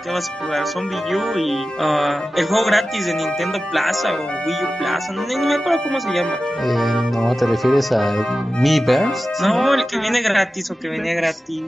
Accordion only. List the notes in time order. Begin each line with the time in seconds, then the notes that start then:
0.06 D5 G5
0.41 D5 G5
0.76 A#4 D5
0.94 C5 D#5
1.12 A#4 D5
1.47 G4 C5
2.18 C5 D#5
2.34 A#4 D5
2.52 C5 F5
2.87 D#5 G5
3.23 D#5 G5
3.58 G4 D5
3.75 C5 D#5
3.93 C5 F5
4.27 D5 F#5
4.98 F#5 A5
5.16 A#4 D5
5.34 D5 F#5
5.70 D5 G5
6.05 D5 G5
6.40 A#4 D5
6.57 C5 D#5
6.76 A#4 D5
7.11 G4 C5
7.82 C5 D#5
8.00 C5 D#5
8.52 D#5 G5
8.87 C5 F5
9.22 C5 D#5
9.76 C5 D#5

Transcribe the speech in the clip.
¿Qué vas a jugar? Zombie U y ah, el juego gratis de Nintendo Plaza o Wii U Plaza. Ni, ni me acuerdo cómo se llama. Eh, no, ¿te refieres al Mi Burst? No, el que viene gratis o que venía gratis.